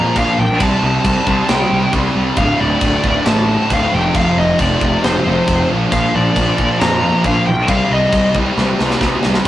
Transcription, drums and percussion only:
0.16 kick medium
0.16 crash medium
0.60 kick loud
0.60 crash medium
1.05 kick loud
1.05 crash medium
1.27 kick medium
1.49 snare loud
1.49 crash medium
1.93 kick medium
1.93 crash medium
2.36 kick loud
2.36 crash medium
2.81 kick loud
2.81 crash medium
3.04 kick loud
3.26 snare loud
3.26 crash medium
3.70 kick medium
3.70 crash medium
4.14 kick loud
4.14 crash medium
4.59 kick loud
4.59 crash medium
4.81 kick medium
5.04 snare loud
5.04 crash medium
5.48 kick medium
5.48 crash medium
5.92 kick loud
5.92 crash medium
6.36 kick loud
6.36 crash medium
6.58 kick medium
6.81 snare loud
6.81 crash medium
7.24 kick medium
7.24 crash medium
7.68 kick loud
7.68 crash medium
8.13 kick loud
8.13 crash medium
8.35 kick medium
8.58 snare medium
8.79 snare medium
8.90 snare medium
9.01 kick medium
9.01 snare loud
9.23 snare loud
9.34 snare loud

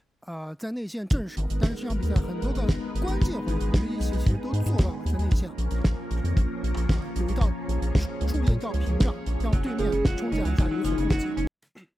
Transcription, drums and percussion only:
1.10 kick loud
1.10 closed hi-hat medium
1.37 closed hi-hat medium
1.50 closed hi-hat medium
1.63 kick loud
1.63 snare loud
1.63 closed hi-hat medium
1.90 closed hi-hat medium
2.03 closed hi-hat medium
2.16 kick loud
2.16 closed hi-hat medium
2.42 closed hi-hat medium
2.55 closed hi-hat medium
2.69 kick loud
2.69 snare loud
2.69 closed hi-hat medium
2.95 closed hi-hat medium
3.08 closed hi-hat medium
3.22 kick loud
3.22 closed hi-hat medium
3.48 closed hi-hat medium
3.60 closed hi-hat medium
3.74 kick loud
3.74 snare loud
3.74 closed hi-hat medium
4.01 closed hi-hat medium
4.13 closed hi-hat medium
4.26 kick loud
4.26 closed hi-hat medium
4.54 closed hi-hat medium
4.66 closed hi-hat medium
4.78 kick loud
4.78 snare loud
4.78 closed hi-hat medium
5.06 closed hi-hat medium
5.19 closed hi-hat medium
5.31 kick loud
5.31 closed hi-hat medium
5.58 closed hi-hat medium
5.71 closed hi-hat medium
5.84 kick loud
5.84 snare loud
5.84 closed hi-hat medium
6.11 closed hi-hat medium
6.25 closed hi-hat medium
6.37 kick loud
6.37 closed hi-hat medium
6.64 closed hi-hat medium
6.77 closed hi-hat medium
6.89 kick loud
6.89 snare loud
6.89 closed hi-hat medium
7.16 closed hi-hat medium
7.28 closed hi-hat medium
7.41 kick loud
7.41 closed hi-hat medium
7.69 closed hi-hat medium
7.82 closed hi-hat medium
7.95 kick loud
7.95 snare loud
7.95 closed hi-hat medium
8.21 closed hi-hat medium
8.34 closed hi-hat medium
8.47 kick loud
8.47 closed hi-hat medium
8.60 closed hi-hat soft
8.74 closed hi-hat medium
8.86 closed hi-hat medium
9.00 kick loud
9.00 snare loud
9.00 closed hi-hat medium
9.26 closed hi-hat medium
9.40 closed hi-hat medium
9.53 kick loud
9.53 closed hi-hat medium
9.78 closed hi-hat medium
9.92 closed hi-hat medium
10.05 kick loud
10.05 snare loud
10.05 closed hi-hat medium
10.32 closed hi-hat medium
10.45 closed hi-hat medium
10.58 kick loud
10.58 closed hi-hat medium
10.85 closed hi-hat medium
10.98 closed hi-hat medium
11.10 kick loud
11.10 snare loud
11.10 closed hi-hat medium
11.37 closed hi-hat medium

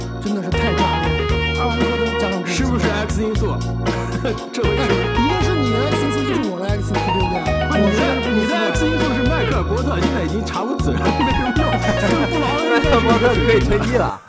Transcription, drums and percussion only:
0.00 closed hi-hat medium
0.26 closed hi-hat medium
0.52 kick medium
0.52 closed hi-hat medium
0.78 snare medium
0.78 closed hi-hat medium
1.03 kick medium
1.03 closed hi-hat soft
1.29 kick loud
1.29 closed hi-hat medium
1.55 closed hi-hat medium
1.70 snare soft
1.81 snare loud
1.81 closed hi-hat medium
2.06 closed hi-hat medium
2.21 snare soft
2.32 closed hi-hat medium
2.58 kick medium
2.58 closed hi-hat medium
2.84 snare loud
2.84 closed hi-hat medium
3.10 kick medium
3.10 closed hi-hat medium
3.35 kick loud
3.35 closed hi-hat medium
3.61 closed hi-hat medium
3.87 snare loud
3.87 closed hi-hat medium
4.12 closed hi-hat medium
4.27 snare soft
4.38 closed hi-hat medium
4.64 kick medium
4.64 closed hi-hat medium
4.90 snare medium
4.90 closed hi-hat medium
5.15 kick medium
5.15 closed hi-hat soft
5.41 kick medium
5.41 closed hi-hat medium
5.66 closed hi-hat medium
5.81 snare soft
5.92 snare loud
5.92 closed hi-hat medium
6.18 closed hi-hat medium
6.43 closed hi-hat medium
6.69 kick medium
6.69 closed hi-hat medium
6.95 snare medium
6.95 closed hi-hat medium
7.20 kick medium
7.20 closed hi-hat medium
7.46 kick medium
7.46 closed hi-hat medium
7.72 closed hi-hat medium
7.97 snare loud
7.97 closed hi-hat medium
8.23 closed hi-hat medium
8.49 closed hi-hat medium
8.75 kick medium
8.75 closed hi-hat medium
9.00 snare medium
9.00 closed hi-hat medium
9.26 kick loud
9.26 closed hi-hat soft
9.51 kick loud
9.51 closed hi-hat medium
9.77 closed hi-hat medium
10.03 snare loud
10.03 closed hi-hat medium
10.28 closed hi-hat medium
10.54 closed hi-hat medium
10.79 kick medium
10.79 closed hi-hat medium
11.05 snare loud
11.05 closed hi-hat medium
11.31 kick loud
11.31 closed hi-hat soft
11.56 kick loud
11.56 closed hi-hat medium
11.82 closed hi-hat medium
12.07 snare medium
12.07 closed hi-hat medium
12.33 closed hi-hat medium
12.48 snare soft
12.58 closed hi-hat medium
12.84 kick medium
12.84 closed hi-hat medium
13.10 snare medium
13.10 closed hi-hat medium
13.35 kick medium
13.35 closed hi-hat medium
13.61 kick medium
13.61 closed hi-hat medium
13.87 closed hi-hat medium

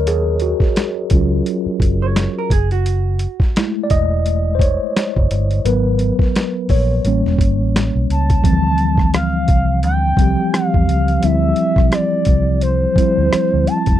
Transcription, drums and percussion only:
0.07 closed hi-hat medium
0.40 closed hi-hat soft
0.60 kick medium
0.60 snare soft
0.76 snare loud
0.76 closed hi-hat medium
1.10 kick loud
1.10 closed hi-hat medium
1.46 closed hi-hat medium
1.80 kick medium
1.80 closed hi-hat medium
2.16 snare medium
2.16 closed hi-hat medium
2.50 kick medium
2.50 closed hi-hat medium
2.71 closed hi-hat soft
2.86 closed hi-hat medium
3.19 closed hi-hat medium
3.40 kick medium
3.40 snare soft
3.56 snare loud
3.56 closed hi-hat medium
3.90 kick medium
3.90 closed hi-hat medium
4.26 closed hi-hat medium
4.59 kick medium
4.59 closed hi-hat medium
4.97 snare loud
4.97 closed hi-hat medium
5.16 kick medium
5.31 closed hi-hat medium
5.51 closed hi-hat soft
5.66 closed hi-hat medium
5.99 closed hi-hat medium
6.19 kick medium
6.19 snare soft
6.36 snare loud
6.36 closed hi-hat medium
6.69 kick medium
6.69 open hi-hat medium
7.05 closed hi-hat medium
7.26 snare soft
7.38 kick medium
7.38 closed hi-hat medium
7.76 snare loud
7.76 closed hi-hat medium
8.10 closed hi-hat medium
8.30 kick medium
8.30 closed hi-hat soft
8.44 kick loud
8.44 closed hi-hat medium
8.78 closed hi-hat medium
8.98 kick medium
8.98 cross-stick soft
9.14 cross-stick loud
9.14 closed hi-hat medium
9.48 kick loud
9.48 closed hi-hat medium
9.83 closed hi-hat medium
10.17 kick medium
10.17 closed hi-hat medium
10.54 cross-stick loud
10.54 closed hi-hat medium
10.74 kick medium
10.89 closed hi-hat medium
11.08 closed hi-hat soft
11.23 closed hi-hat medium
11.56 closed hi-hat soft
11.76 kick loud
11.76 cross-stick soft
11.92 cross-stick loud
11.92 closed hi-hat medium
12.25 kick medium
12.25 closed hi-hat medium
12.61 closed hi-hat medium
12.96 kick medium
12.96 closed hi-hat medium
13.33 cross-stick loud
13.33 closed hi-hat medium
13.67 closed hi-hat medium
13.86 kick medium
13.86 closed hi-hat medium

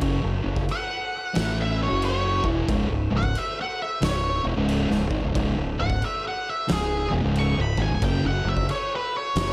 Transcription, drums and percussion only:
0.01 kick loud
0.01 crash medium
0.56 kick medium
0.69 crash medium
1.35 snare loud
1.35 crash medium
2.02 crash medium
2.44 kick medium
2.69 kick loud
2.69 crash medium
3.23 kick medium
3.35 crash medium
4.02 snare loud
4.02 crash medium
4.69 crash medium
4.91 snare soft
5.11 kick medium
5.35 kick loud
5.35 crash medium
5.90 kick medium
6.02 crash medium
6.68 snare loud
6.68 crash medium
7.36 crash medium
7.78 kick medium
8.02 kick loud
8.02 crash medium
8.57 kick medium
8.69 crash medium
9.36 snare loud
9.36 crash medium

